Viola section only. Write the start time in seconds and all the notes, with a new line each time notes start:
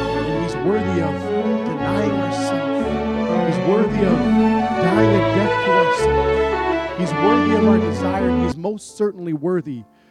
Already playing: C#4
0.14 D4
0.33 E4
0.52 F#4
0.70 C#4
1.25 G#3
1.43 A3
1.66 B3
1.79 C#4
2.02 D4
2.13 C#4
2.83 A3
3.35 F3
3.54 F#3
3.78 G#3
3.89 A3
4.13 B3
4.24 A3
4.76 F#4
4.93 E4
5.47 B4
5.99 A4
6.52 F#4
6.71 E4
7.08 D4
7.61 A3
7.81 A3
7.99 C#4
8.18 B3